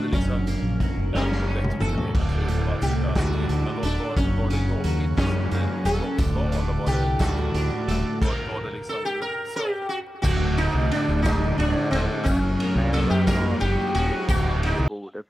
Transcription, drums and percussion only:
0.13 kick, closed hi-hat
0.47 closed hi-hat
0.80 kick, closed hi-hat
1.15 snare
1.32 snare
1.65 mid tom
1.80 mid tom
1.98 floor tom
2.15 kick, crash
2.48 closed hi-hat
2.82 closed hi-hat
3.15 kick, snare, closed hi-hat
3.49 closed hi-hat
3.83 closed hi-hat
4.17 kick, closed hi-hat
4.50 closed hi-hat
4.84 closed hi-hat
5.18 kick, snare, closed hi-hat
5.51 closed hi-hat
5.85 closed hi-hat
6.18 kick, closed hi-hat, tambourine
6.52 closed hi-hat
6.86 closed hi-hat
7.19 kick, snare, closed hi-hat, tambourine
7.37 tambourine
7.54 closed hi-hat
7.70 tambourine
7.88 closed hi-hat
8.22 kick, crash
10.24 kick, crash, tambourine
10.58 ride
10.91 ride
11.09 tambourine
11.25 kick, snare, ride, tambourine
11.60 ride
11.93 ride
12.26 kick, ride, tambourine
12.60 ride
12.94 ride
13.11 tambourine
13.27 kick, snare, ride, tambourine
13.61 ride
13.95 ride
14.28 kick, crash, tambourine
14.63 ride

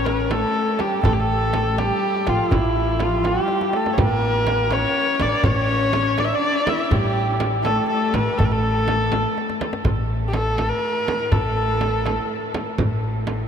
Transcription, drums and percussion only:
0.06 tombak tek, frame drum
0.31 tombak tek, frame drum
0.67 tombak ka
0.79 tombak tek, frame drum
0.91 tombak ka
1.03 tombak dum, frame drum
1.53 tombak tek, frame drum
1.78 tombak tek, frame drum
2.14 tombak ka
2.27 tombak tek, frame drum
2.51 tombak dum, frame drum
2.64 tombak ka
2.75 tombak ka
3.00 tombak tek, frame drum
3.24 tombak tek, frame drum
3.48 tombak tek
3.61 tombak ka
3.73 tombak tek
3.86 tombak ka
3.98 frame drum, tombak dum
4.47 tombak tek, frame drum
4.71 tombak tek, frame drum
5.10 tombak ka
5.20 tombak tek, frame drum
5.32 tombak ka
5.44 tombak dum, frame drum
5.93 tombak tek, frame drum
6.18 tombak tek, frame drum
6.55 tombak ka
6.67 tombak tek, frame drum
6.80 tombak ka
6.91 frame drum, tombak dum
7.40 tombak tek, frame drum
7.65 tombak tek, frame drum
8.03 tombak ka
8.14 tombak tek, frame drum
8.28 tombak ka
8.39 frame drum, tombak dum
8.54 tombak ka
8.88 tombak tek, frame drum
9.12 tombak tek, frame drum
9.38 tombak tek
9.50 tombak ka
9.61 tombak tek, frame drum
9.73 tombak ka
9.85 tombak dum, frame drum
10.09 tombak ka
10.33 tombak tek, frame drum
10.58 tombak tek, frame drum
11.08 tombak tek, frame drum
11.21 tombak ka
11.32 frame drum, tombak dum
11.57 tombak ka
11.81 tombak tek, frame drum
12.06 tombak tek, frame drum
12.54 tombak tek, frame drum
12.67 tombak ka
12.78 frame drum, tombak dum
13.04 tombak ka
13.27 tombak tek, frame drum

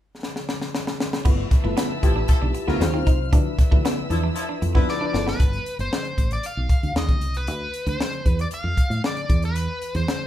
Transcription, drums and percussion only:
0.23 snare
0.36 snare
0.49 snare
0.61 snare
0.75 snare
0.87 snare
1.00 snare
1.13 snare
1.25 kick, crash
1.51 kick, snare, closed hi-hat
1.77 snare, closed hi-hat
2.03 kick, closed hi-hat
2.28 kick, closed hi-hat
2.55 closed hi-hat
2.69 snare
2.81 snare, closed hi-hat
3.07 kick, closed hi-hat
3.33 kick, closed hi-hat
3.59 kick, snare, closed hi-hat
3.72 kick
3.85 snare, closed hi-hat
4.11 closed hi-hat
4.36 closed hi-hat
4.62 closed hi-hat
4.75 kick
4.89 snare
5.14 snare
5.28 snare
5.40 kick, closed hi-hat
5.53 closed hi-hat
5.66 closed hi-hat
5.79 closed hi-hat
5.93 snare
6.05 closed hi-hat
6.18 kick, closed hi-hat
6.31 closed hi-hat
6.43 closed hi-hat
6.69 kick, closed hi-hat
6.83 closed hi-hat
6.96 snare
7.09 kick, closed hi-hat
7.21 closed hi-hat
7.34 closed hi-hat
7.47 closed hi-hat
7.74 closed hi-hat
7.87 closed hi-hat
8.01 snare
8.12 closed hi-hat
8.26 kick, closed hi-hat
8.39 closed hi-hat
8.51 closed hi-hat
8.77 kick, closed hi-hat
8.91 closed hi-hat
9.04 snare
9.17 closed hi-hat
9.30 kick, closed hi-hat
9.42 closed hi-hat
9.56 closed hi-hat
9.82 closed hi-hat
9.95 closed hi-hat
10.08 snare

